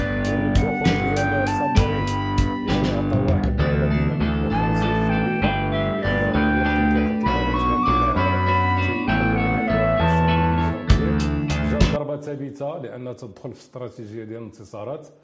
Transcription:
Already playing: G1 G3 B3 D4 G4 B4 D5
0.25 closed hi-hat
0.55 F#5, kick, closed hi-hat
0.84 G1 G3 B3 D4 G4 B4, snare, closed hi-hat
1.17 G5, closed hi-hat
1.47 A5, closed hi-hat
1.75 G1 G3 B3 D4 G4 B4 B5, kick, closed hi-hat
2.07 closed hi-hat
2.38 kick, closed hi-hat
2.68 G1 G3 B3 D4 G4 B4, snare
2.83 snare
3.13 mid tom
3.28 mid tom
3.44 floor tom
3.58 D2 D3 E3 A3 D4 A4
3.91 A3 D4 A4
4.20 D2 E3 A3 D4 A4
4.50 A1 A3 D4 A4 A5
4.80 E3 A3 D4 A4
5.09 D4 A4 G5
5.14 A3
5.42 G1 G3 A3 D4 G4 B4
5.71 D4 G4 B4 E5
6.02 G1 A3 D4 G4 B4 D5
6.34 D2 D4 G4 B4 G5
6.65 A3 D4 G4 B4
6.96 D4 G4 B4
7.23 B1 B2 F#3 B3 D4 B5
7.28 F#4 C#5
7.54 F#4 C#5 C#6
7.58 B3 D4
7.83 B3 D6
7.87 B1 D4 F#4 C#5
8.15 F#2 B3 D4 F#4 C#5 B5
8.46 B3 D4 F#4 C#5
8.77 B3 D4 F#4 C#5
9.07 A1 A3 B3 E4 A4 C#5 G5
9.36 A4 C#5 F#5
9.40 E4
9.67 A1 B3 E4 A4 C#5 E5
9.98 E2 E4 A4 C#5 A5
10.28 B3 E4 A4 C#5
10.58 E4 A4 C#5
10.87 D2 D3 E3 A3 D4 A4, kick, closed hi-hat
11.18 A3 D4 A4, closed hi-hat
11.48 D2 E3 A3 D4 A4, closed hi-hat
11.80 A1 A3 D4 A4, kick, snare, closed hi-hat

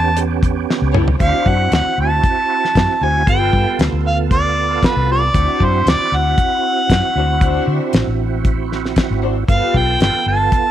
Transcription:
Already playing: E2 B3 C#4 G4 A5
0.17 closed hi-hat
0.43 kick, closed hi-hat
0.70 snare
0.82 C#2
0.94 E4 G4 A4 C#5, mid tom
1.08 floor tom
1.19 D2 C4 D4 E4 F#4 C5 F5, kick, closed hi-hat
1.46 F#2 F#5, kick
1.72 D2 F#5, snare, closed hi-hat
1.98 D2 A5
2.24 kick, closed hi-hat
2.65 snare
2.75 F#2, kick, snare, closed hi-hat
3.01 D2 D4 F#4 C5 G#5
3.26 G1 B3 F4 G4 A4 B4 G5, kick, closed hi-hat
3.53 G2, kick
3.79 D2, snare, closed hi-hat
3.92 D2
4.07 F5
4.31 D5, kick, closed hi-hat
4.83 B4, kick, snare, closed hi-hat
4.96 C2
5.09 F4 G4 B4 D5
5.34 D2 C4 D4 E4 F#4 C5, kick, closed hi-hat
5.60 F#2 C5, kick
5.86 D2 D5, snare, closed hi-hat
6.12 D2 F#5
6.38 kick, closed hi-hat
6.90 F#2, kick, snare, closed hi-hat
7.16 D2 D4 F#4 C5
7.41 D4 F#4 C5, kick, closed hi-hat
7.67 D3
7.93 A1, snare, closed hi-hat
8.07 A1
8.45 kick, closed hi-hat
8.72 snare
8.85 snare
8.96 kick, snare, closed hi-hat
9.10 G#1
9.22 D4 F#4 C5
9.48 G1 B3 F4 G4 A4 B4 F5, kick, closed hi-hat
9.74 B1 G5, kick
10.00 G1 G5, snare, closed hi-hat
10.26 G1 A5
10.52 kick, closed hi-hat

